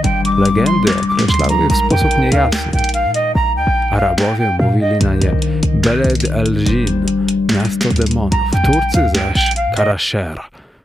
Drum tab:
HH |x---x---x---x---xxxx----xxxxx---|x---x---x---x---x---xxxxx---x---|--------------------------------|x---x---x---x---x---xxxxx---x---|
CP |----------------x---------------|----------------x---------------|----------------x---------------|----------------x---------------|
SD |----------------o-----o---------|----------------o---------------|----------------o---------------|----------------o---------------|

HH |x---x---x---x---xxxx----xxxxx---|x---x---x---x---x---xxxxx---x---|
CP |----------------x---------------|----------------x---------------|
SD |----------------o-----o---------|----------------o---------------|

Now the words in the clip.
Legendy określały w sposób niejasny– Arabowie mówili na nie Beled el-Jin, miasto demonów, Turcy zaś Karasher,